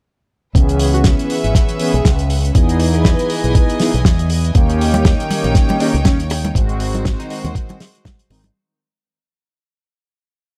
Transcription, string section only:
0.55 2.53 C#4 medium
0.55 2.53 B4 medium
0.55 2.53 E5 loud
2.54 4.53 E3 medium
2.54 4.53 D#5 medium
2.54 4.53 G#5 medium
4.55 6.53 D#4 medium
4.55 6.53 C#5 medium
4.55 6.53 G5 loud
6.55 8.53 G#3 medium
6.55 8.53 F#4 medium
6.55 8.53 C5 loud

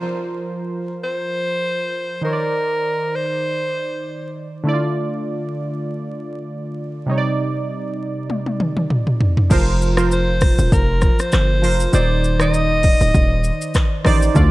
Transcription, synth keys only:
0.00 2.18 F3 medium
0.00 2.19 F4 medium
0.00 2.20 A#4 medium
0.00 2.21 C5 medium
2.21 4.61 D#3 medium
2.21 4.62 D#4 medium
2.21 4.63 C5 medium
2.26 2.32 C#5 medium
2.33 4.67 D5 medium
4.64 7.03 D3 medium
4.64 7.04 A3 medium
4.64 4.74 E4 medium
4.69 7.06 D5 medium
4.73 7.08 F4 medium
7.06 9.46 C3 medium
7.06 9.47 G3 medium
7.06 9.47 D#4 medium
7.11 7.17 C#5 medium
7.18 9.52 D5 medium
9.50 9.94 F3 medium
9.50 9.94 F4 medium
9.50 9.95 A#4 medium
9.50 9.95 C5 loud
9.97 11.09 F3 medium
9.97 11.09 F4 medium
9.97 11.10 A#4 medium
9.97 11.10 C5 medium
11.62 11.91 F3 medium
11.62 11.91 F4 medium
11.62 11.92 A#4 medium
11.62 11.92 C5 medium
11.92 12.36 D#3 medium
11.92 12.37 D#4 medium
11.92 12.37 C5 medium
11.92 12.37 D5 medium
12.39 13.51 D#3 medium
12.39 13.52 D#4 medium
12.39 13.52 C5 medium
12.39 13.53 D#5 medium
14.04 14.33 D#3 medium
14.04 14.34 D#4 medium
14.04 14.34 C5 medium
14.04 14.34 D5 loud
14.34 14.51 D3 medium
14.34 14.51 A3 medium
14.34 14.51 F4 medium
14.34 14.51 D5 loud

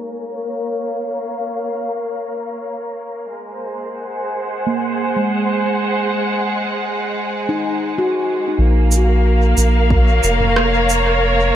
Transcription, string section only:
0.00 4.49 A#3 medium
0.00 0.15 G#4 medium
0.00 4.33 A#4 medium
0.00 3.31 C#5 medium
0.28 3.31 F5 medium
3.31 8.59 G#3 medium
3.50 8.58 C5 medium
3.56 9.44 G#4 medium
3.95 8.58 F#5 medium
8.59 11.55 A#3 loud
8.89 11.55 F5 medium
9.03 11.55 A#4 medium
9.93 11.55 C#5 medium

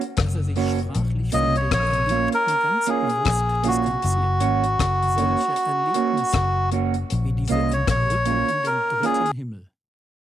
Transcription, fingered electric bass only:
0.19 0.87 F#1 medium
0.96 1.29 A#1 loud
1.34 1.68 C2 loud
1.72 2.26 A#1 medium
3.27 3.95 A#1 medium
4.04 4.43 F#1 loud
4.43 4.76 G#1 medium
4.80 5.34 F#1 loud
6.35 7.03 F#1 medium
7.12 7.46 A#1 loud
7.51 7.84 C2 medium
7.88 8.42 A#1 medium

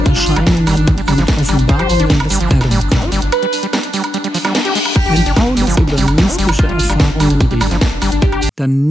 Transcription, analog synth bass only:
0.16 0.23 G1 medium
0.26 0.33 G#1 loud
0.36 0.43 G1 medium
0.57 0.64 G1 medium
0.67 0.74 G1 loud
0.77 0.84 G1 medium
0.98 1.05 G1 medium
1.08 1.15 G1 medium
1.18 1.25 G1 medium
1.38 1.46 G1 medium
1.49 1.56 G1 loud
1.59 1.66 G1 medium
1.79 1.86 G1 medium
1.89 1.97 G#1 loud
2.00 2.07 G1 medium
2.20 2.27 G1 medium
2.30 2.37 G1 loud
2.40 2.48 G1 loud
2.61 2.68 G1 medium
2.71 2.78 G1 loud
2.81 2.88 G1 medium
3.02 3.09 G1 medium
3.12 3.19 G1 loud
3.22 3.29 G1 loud
5.06 5.13 G1 medium
5.16 5.23 G#1 loud
5.26 5.33 G1 loud
5.47 5.54 G1 medium
5.57 5.64 G1 loud
5.67 5.74 G1 medium
5.87 5.95 G1 medium
5.98 6.05 G1 loud
6.08 6.15 G1 medium
6.28 6.35 F1 medium
6.38 6.46 G1 loud
6.49 6.56 G1 medium
6.69 6.76 G1 medium
6.79 6.86 G#1 loud
6.89 6.97 G1 loud
7.10 7.17 G1 medium
7.20 7.27 G1 loud
7.30 7.37 G1 medium
7.51 7.58 G1 medium
7.61 7.68 G1 loud
7.71 7.78 G1 medium
7.92 7.99 F1 medium
8.02 8.09 G1 loud
8.12 8.19 G1 medium
8.32 8.39 G1 medium
8.43 8.49 G#1 loud

